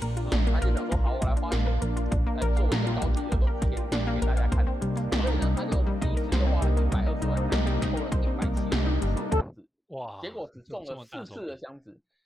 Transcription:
Already playing: A#3 D4 F4
0.02 A#1 A#4, closed hi-hat
0.17 F4, closed hi-hat
0.32 A#1 D4, snare, closed hi-hat
0.47 A#3, closed hi-hat
0.62 A#1 A#4, closed hi-hat
0.77 F5, closed hi-hat
0.91 A#1 A#5, kick, closed hi-hat
1.07 F4
1.21 A#1 A#3, kick, closed hi-hat
1.37 D4, closed hi-hat
1.51 A#1 A#3, snare, closed hi-hat
1.67 A#4
1.82 A#1 A#4, closed hi-hat
1.96 F4, closed hi-hat
2.11 A#1 D4 G4, kick, closed hi-hat
2.26 A#3
2.41 A#1 A#4, closed hi-hat
2.57 F5, closed hi-hat
2.72 A#1 A#5, snare, closed hi-hat
2.87 F4, closed hi-hat
3.02 A#1 A#3, kick, closed hi-hat
3.17 D4, closed hi-hat
3.32 A#1 A#3, kick, closed hi-hat
3.47 A#4
3.62 A#1 A#4, kick, closed hi-hat
3.77 F4, closed hi-hat
3.92 A#1 D4, snare, closed hi-hat
4.07 A#3
4.22 A#1 A#4, closed hi-hat
4.37 F5, closed hi-hat
4.52 C2 C3 G3 A#3 D4 D#4 C5, kick, closed hi-hat
4.67 C4
4.82 C2 G3, closed hi-hat
4.97 A#3, closed hi-hat
5.12 C2 G3, snare, closed hi-hat
5.27 D#4, closed hi-hat
5.42 C2 D#4, closed hi-hat
5.57 C4, closed hi-hat
5.72 C2 A#3, kick, closed hi-hat
5.86 G3
6.01 C2 D#4, kick, closed hi-hat
6.17 A#4, closed hi-hat
6.32 C2 C5, snare, closed hi-hat
6.47 C4
6.62 C2 G3, closed hi-hat
6.77 A#3, closed hi-hat
6.92 C2 G3, kick, closed hi-hat
7.07 D#4
7.22 C2 D#4, closed hi-hat
7.37 C4, closed hi-hat
7.52 C2 A#3, snare, closed hi-hat
7.67 G3, closed hi-hat
7.82 C2 D#4, kick, snare, closed hi-hat
7.97 A#4, closed hi-hat
8.12 C2 C5, kick, closed hi-hat
8.27 C4
8.42 C2 A#3, kick, closed hi-hat
8.57 G3, closed hi-hat
8.72 C2 G4, snare, closed hi-hat
8.87 D#4
9.02 G1 G3, closed hi-hat
9.17 G3, closed hi-hat
9.31 D2 A3 F4 A4, kick, closed hi-hat

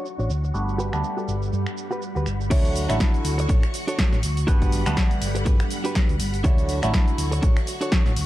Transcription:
Already playing: F#3 A3 D4 E4 F#4 C#5 C#6
0.05 tambourine, cabasa
0.18 A1 D4 F#4 C#5, cabasa
0.30 D2, tambourine, cabasa
0.43 muted clean electric guitar stroke, cabasa
0.54 G1 G3 A3 B3 D4 F#4 F#5 B5, cabasa
0.69 cabasa
0.78 F#4 G4 B4, cabasa
0.92 D2 G3 A3 B3 D4 F#5, finger snap, cabasa
1.03 muted clean electric guitar stroke, cabasa
1.17 F#4 G4 A4, cabasa
1.28 G1, cabasa
1.42 cabasa
1.52 G2, muted clean electric guitar stroke, tambourine, cabasa
1.67 finger snap, cabasa
1.77 tambourine, cabasa
1.91 F#4 G4 B4, cabasa
2.01 tambourine, cabasa
2.15 D2 F#4 G4 B4, tambourine, cabasa
2.26 G1, finger snap, cabasa
2.40 muted clean electric guitar stroke, cabasa
2.50 D2 D3 F#3 A3 D4 E4 F#4 A4 C#5 C#6, kick, closed hi-hat, crash, cabasa
2.65 closed hi-hat, cabasa
2.76 open hi-hat, cabasa
2.89 A1 D3 F#3 A3 E4, finger snap, closed hi-hat, cabasa
3.00 kick, snare, closed hi-hat, cabasa
3.14 closed hi-hat, cabasa
3.25 D2, open hi-hat, cabasa
3.38 muted clean electric guitar stroke, closed hi-hat, cabasa
3.49 D4 F#4 A4 C#5, kick, closed hi-hat, cabasa
3.63 finger snap, cabasa
3.74 muted clean electric guitar stroke, open hi-hat, cabasa
3.87 D4 F#4 A4 C#5, closed hi-hat, cabasa
3.99 kick, snare, closed hi-hat, cabasa
4.13 A1, snare, cabasa
4.23 D2, open hi-hat, cabasa
4.37 closed hi-hat, cabasa
4.47 G1 D3 G3 A3 B3 D4 F#4 G4 B4 F#5 B5, kick, closed hi-hat, cabasa
4.62 kick, closed hi-hat, cabasa
4.72 open hi-hat, cabasa
4.86 D2 D3 G3 A3 B3 F#5, finger snap, snare, closed hi-hat, cabasa
4.97 kick, snare, closed hi-hat, cabasa
5.11 closed hi-hat, cabasa
5.22 G1, open hi-hat, cabasa
5.35 muted clean electric guitar stroke, closed hi-hat, cabasa
5.45 G2 D4 F#4 G4 B4, kick, closed hi-hat, cabasa
5.60 finger snap, cabasa
5.70 muted clean electric guitar stroke, open hi-hat, cabasa
5.84 D4 F#4 G4 B4, closed hi-hat, cabasa
5.95 kick, snare, closed hi-hat, cabasa
6.09 D2, closed hi-hat, cabasa
6.20 G1, open hi-hat, cabasa
6.34 open hi-hat, cabasa
6.44 D2 D3 F#3 A3 D4 E4 F#4 A4 C#5 C#6, kick, closed hi-hat, cabasa
6.58 closed hi-hat, cabasa
6.69 open hi-hat, cabasa
6.82 A1 D3 F#3 A3 E4 C#5, finger snap, closed hi-hat, cabasa
6.94 kick, snare, closed hi-hat, cabasa
7.08 closed hi-hat, cabasa
7.18 D2, open hi-hat, cabasa
7.32 muted clean electric guitar stroke, closed hi-hat, cabasa
7.42 D4 F#4 A4 C#5, kick, closed hi-hat, cabasa
7.57 finger snap, cabasa
7.67 muted clean electric guitar stroke, open hi-hat, cabasa
7.81 D4 F#4 A4 C#5, closed hi-hat, cabasa
7.92 kick, snare, closed hi-hat, cabasa
8.06 A1, snare, cabasa
8.16 D2, open hi-hat, cabasa

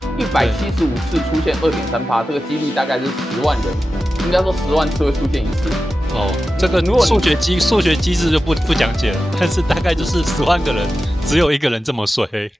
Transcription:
Already playing: D3 G3 B3 E4, riser
0.02 E1 G3 B3 D4 E4 B4, closed hi-hat
0.21 C3 G3 C5, snare, closed hi-hat
0.26 closed hi-hat
0.31 C2 G3 B3 C4 E4 C5, closed hi-hat
0.36 closed hi-hat
0.40 C2 G3 B3 C4 E4 B4 E5, kick, snare, closed hi-hat
0.59 C2 G3 B3 C4 E4 A4, snare, closed hi-hat
0.69 kick
0.78 snare, closed hi-hat
0.88 C2 G3 B3 C4 E4 B4
0.97 G5, kick, snare, closed hi-hat
1.02 closed hi-hat
1.07 closed hi-hat
1.11 closed hi-hat
1.16 C2 G3 B3 C4 E4 B4 E5, snare, closed hi-hat
1.35 C2 G3 C4 E4 A4, kick, snare, closed hi-hat
1.54 snare, closed hi-hat
1.64 C2 G3 B3 C4 E4 B4
1.73 G5, snare, closed hi-hat
1.78 closed hi-hat
1.83 closed hi-hat
1.87 closed hi-hat
1.92 G3 B3 E4 B4, noise sweep
2.11 G3 B3 E4 A4
2.30 G3 B3 E4 B4
2.49 G3 B3 E4 A4
2.68 G3 B3 E4 B4
2.87 G3 B3 E4 B4
3.06 G3 B3 E4 B4, snare
3.18 snare
3.25 G3 B3 E4 B4
3.31 snare
3.44 E1 D3 G3 B3 D4 E4 B4, kick, closed hi-hat, crash
3.63 E1 G3 B3 D4 E4 A4, closed hi-hat
3.73 kick
3.82 closed hi-hat
3.92 E1 G3 B3 D4 E4 B4
4.01 B4, kick, closed hi-hat
4.06 closed hi-hat
4.11 closed hi-hat
4.15 closed hi-hat
4.20 E1 G3 B3 D4 E4 D5, snare, closed hi-hat
4.30 A4
4.39 kick, closed hi-hat
4.49 E1 G3 B3 D4 E4 D5
4.58 A4, closed hi-hat
4.68 E1 G3 B3 D4 E4 D5
4.77 closed hi-hat
4.82 closed hi-hat
4.87 closed hi-hat
4.91 closed hi-hat
4.96 E1 G3 B3 D4 E4 B4, kick, closed hi-hat
5.15 E1 G3 B3 D4 E4 A4, closed hi-hat
5.25 kick
5.34 closed hi-hat
5.44 E1 G3 B3 D4 E4 B4
5.53 C5, kick, closed hi-hat
5.58 closed hi-hat
5.63 snare, closed hi-hat
5.67 closed hi-hat
5.71 E1 G3 B3 D4 E4 D5, snare, closed hi-hat
5.91 B4, kick, closed hi-hat
6.01 E1 G3 B3 D4 E4 D5
6.10 B4, closed hi-hat
6.20 C2 G3 B3 C4 E4 C5
6.28 C3 E4 C5, closed hi-hat
6.34 closed hi-hat
6.39 closed hi-hat
6.43 closed hi-hat
6.47 C2 G3 B3 C4 E4 B4 E5, kick, closed hi-hat
6.66 C2 G3 B3 C4 E4 A4, closed hi-hat
6.77 kick
6.86 closed hi-hat
6.96 C2 G3 B3 C4 E4 B4
7.04 G5, kick, closed hi-hat
7.10 closed hi-hat
7.15 closed hi-hat
7.19 closed hi-hat
7.23 C2 G3 B3 C4 E4 C5, snare, closed hi-hat
7.34 D5
7.42 kick, closed hi-hat
7.53 C2 G3 B3 C4 E4 C5
7.61 D5, closed hi-hat
7.72 C2 G3 B3 C4 E4 C5
7.81 closed hi-hat
7.86 closed hi-hat
7.91 closed hi-hat
7.95 closed hi-hat
7.99 G1 D3 G3 B3 D4 F#4, kick, closed hi-hat
8.18 G1 G3 B3 D4 F#4 A4, closed hi-hat
8.29 kick
8.37 closed hi-hat
8.47 G1 G3 B3 D4 F#4 B4
8.56 F#5, kick, closed hi-hat
8.62 closed hi-hat
8.67 snare, closed hi-hat
8.71 closed hi-hat
8.75 G1 G3 B3 D4 F#4 D5 G5, snare, closed hi-hat
8.94 G1 G3 B3 D4 F#4 D5 E5, kick, closed hi-hat
9.13 G2 G3 B3 D4 F#4 D5, closed hi-hat
9.32 B4, closed hi-hat
9.38 closed hi-hat
9.43 G2 G3 B3 D4 F#4 D5, closed hi-hat
9.47 closed hi-hat
9.51 E1 G3 B3 D4 E4 B4, kick, closed hi-hat
9.70 E1 G3 B3 D4 E4 A4, closed hi-hat
9.81 kick
9.89 closed hi-hat
10.00 E1 G3 B3 D4 E4 B4
10.08 B4, kick, closed hi-hat
10.14 closed hi-hat
10.19 closed hi-hat
10.23 closed hi-hat
10.27 E1 G3 B3 D4 E4 D5, snare, closed hi-hat
10.38 A4
10.46 kick, closed hi-hat
10.57 E1 G3 B3 D4 E4 D5
10.65 A4, closed hi-hat
10.76 E1 G3 B3 D4 E4 D5
10.84 closed hi-hat
10.90 closed hi-hat
10.95 closed hi-hat
10.99 closed hi-hat
11.03 E1 G3 B3 D4 E4 B4, kick, closed hi-hat
11.22 E1 G3 B3 D4 E4 A4, closed hi-hat
11.33 kick
11.41 closed hi-hat

